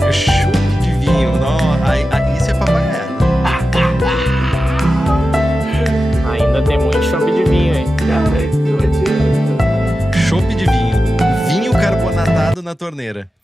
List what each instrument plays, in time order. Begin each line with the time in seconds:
Already playing: fingered electric bass F#1, steel-string acoustic guitar D4 G4 B4, felt piano D4 G4 B4 E5 G5
0.00 upright piano D5, shaker
0.13 steel-string acoustic guitar D4 G4 B4
0.26 fingered electric bass F#1, steel-string acoustic guitar G3 D4 G4 B4, upright piano G5, kick, shaker
0.40 steel-string acoustic guitar D4 G4 B4, shaker
0.53 fingered electric bass G1, steel-string acoustic guitar G3 D4 G4 B4, snare, shaker
0.66 steel-string acoustic guitar D4 G4 B4
0.80 fingered electric bass B1, shaker
0.93 shaker
1.06 fingered electric bass C2, steel-string acoustic guitar C3 E3 G3 C4 E4 B4, felt piano C4 D#5 B5, upright piano C5, kick, shaker
1.15 felt piano E5
1.33 steel-string acoustic guitar G3 C4 E4 B4, shaker
1.46 fingered electric bass B1, shaker
1.59 steel-string acoustic guitar C3 E3 G3 C4 E4 B4, finger snap, shaker
1.86 steel-string acoustic guitar G3 C4 E4 B4, upright piano D5, kick, shaker
2.01 steel-string acoustic guitar G3 C4 E4 B4
2.12 fingered electric bass C2, upright piano E5, kick, shaker
2.26 steel-string acoustic guitar G3 C4 E4 B4
2.40 fingered electric bass C2, felt piano C4 B4 E5, kick, shaker
2.53 steel-string acoustic guitar G3 C4 E4 B4, shaker
2.66 steel-string acoustic guitar C3 E3 G3 C4 E4 B4, upright piano D5, finger snap, shaker
2.92 steel-string acoustic guitar G3 C4 E4, felt piano C4 B4 E5, shaker
2.97 steel-string acoustic guitar B4
3.07 steel-string acoustic guitar G3 C4 E4 B4
3.19 fingered electric bass C2, steel-string acoustic guitar C3 E3 G3 C4 E4 B4, felt piano C4 F#5 B5, upright piano C5, kick, shaker
3.46 steel-string acoustic guitar G3 C4 E4 B4, shaker
3.59 fingered electric bass B1, shaker
3.73 steel-string acoustic guitar C3 E3 G3 C4 E4 B4, upright piano C5, finger snap, shaker
3.99 steel-string acoustic guitar G3 C4 E4 B4, upright piano B4, kick, shaker
4.13 steel-string acoustic guitar G3 C4 E4 B4
4.26 fingered electric bass C2, shaker
4.40 steel-string acoustic guitar G3 C4 E4 B4
4.52 fingered electric bass C2, felt piano C4 B4 E5, kick, shaker
4.67 steel-string acoustic guitar G3 C4 E4 B4, shaker
4.79 steel-string acoustic guitar C3 E3 G3 C4 E4 B4, finger snap, shaker
5.06 fingered electric bass D2, steel-string acoustic guitar A3 C4 G4 A4, felt piano C4 G4 D5, kick, shaker
5.21 steel-string acoustic guitar C4 G4 A4
5.33 steel-string acoustic guitar D3 A3 C4 G4 A4, upright piano E5, shaker
5.60 steel-string acoustic guitar A3 C4 G4 A4, shaker
5.73 fingered electric bass D2, shaker
5.86 steel-string acoustic guitar D3 A3 C4 G4 A4, finger snap, shaker
6.13 steel-string acoustic guitar A3 C4 G4 A4, kick, shaker
6.26 steel-string acoustic guitar C4 G4 A4
6.39 fingered electric bass C2, upright piano D5, kick, shaker
6.53 steel-string acoustic guitar C4 G4 A4
6.66 fingered electric bass D2, felt piano C4 G4 D5, upright piano A4, kick, shaker
6.80 steel-string acoustic guitar C4 G4 A4, shaker
6.93 steel-string acoustic guitar D3 A3 C4 G4 A4, upright piano B4, finger snap, shaker
7.18 steel-string acoustic guitar A3 C4 G4 A4, felt piano C4 G4 D5, upright piano A4, shaker
7.32 steel-string acoustic guitar C4 G4 A4
7.45 fingered electric bass D2, steel-string acoustic guitar D3 A3 C4 G4 A4, felt piano C4 G4 D5, kick, shaker
7.60 finger snap
7.72 steel-string acoustic guitar A3 C4 G4 A4, shaker
7.86 fingered electric bass D2, shaker
7.98 steel-string acoustic guitar D3 A3 C4 G4 A4, finger snap, shaker
8.26 steel-string acoustic guitar A3 C4 G4 A4, kick, shaker
8.38 steel-string acoustic guitar C4 G4 A4, shaker
8.52 fingered electric bass D3, shaker
8.65 steel-string acoustic guitar C4 G4 A4
8.79 fingered electric bass D2, kick, shaker
8.92 steel-string acoustic guitar C4 G4 A4, shaker
9.05 steel-string acoustic guitar D3 A3 C4 G4 A4, felt piano D5 G5, finger snap, muted fingered electric bass stroke, shaker
9.19 fingered electric bass D2, felt piano B4 E5
9.32 fingered electric bass D3, steel-string acoustic guitar A3 C4 G4 A4, felt piano A4 D5, shaker
9.46 steel-string acoustic guitar C4 G4 A4, felt piano G4 C5, shaker
9.58 fingered electric bass A1, steel-string acoustic guitar A2 E3 G3 C4 E4 A4, felt piano A3 G4 C5, upright piano E5, kick, shaker
9.85 steel-string acoustic guitar G3 C4 E4 A4, shaker
9.99 fingered electric bass G1, shaker
10.13 steel-string acoustic guitar A2 E3 G3 C4 E4 A4, finger snap, shaker
10.39 steel-string acoustic guitar G3 C4 E4 A4, kick, shaker
10.52 steel-string acoustic guitar G3 C4 E4 A4
10.65 fingered electric bass A1, upright piano G5, kick, shaker
10.79 steel-string acoustic guitar G3 C4 E4 A4
10.91 fingered electric bass A1, felt piano A3 G4 C5, kick, shaker
11.05 steel-string acoustic guitar G3 C4 E4 A4, shaker
11.18 steel-string acoustic guitar A2 E3 G3 C4 E4 A4, upright piano F#5, finger snap, shaker
11.44 steel-string acoustic guitar G3 C4 E4 A4, felt piano A3 G4 C5, shaker
11.58 steel-string acoustic guitar G3 C4 E4 A4
11.71 fingered electric bass A1, steel-string acoustic guitar A2 E3 G3 C4 E4 A4, felt piano A3 G4 C5, upright piano E5, kick, shaker
11.99 steel-string acoustic guitar G3 C4 E4 A4, shaker
12.12 fingered electric bass G1, shaker
12.25 steel-string acoustic guitar A2 E3 G3 C4 E4 A4, upright piano E5, finger snap, shaker